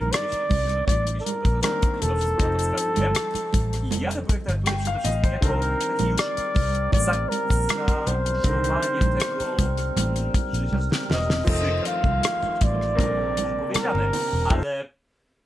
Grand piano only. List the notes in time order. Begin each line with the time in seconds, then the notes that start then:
Already playing: D#3 C4 D4 A#4
1.63 D#3 A#3 C4 D4
2.38 F3 C4 D#4
2.42 A4
4.67 G5
4.87 F5
5.04 D#5
5.24 C5
5.41 D#3 C4 D4
5.45 A#4
8.43 D3 C4 A#4
8.50 D#3
11.45 F3 C4 D#4
11.49 A4
12.95 A#3 C4 D4
13.00 A#4
14.50 A3 D#4 F4 C5